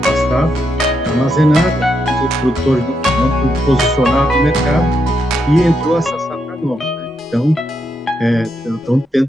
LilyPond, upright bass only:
\new Staff \with { instrumentName = "Upright bass" } { \clef bass \time 3/4 \key cis \dorian \tempo 4 = 120 b,,2 e,4 | b,,2 e,4 | b,,2 b,,4 | b,,2 b,,4 |
r2. | r2. | }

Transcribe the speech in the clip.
passado armazenada, os produtores não, não posicionaram no mercado e entrou essa safra nova. Né? Então, é, estão tendo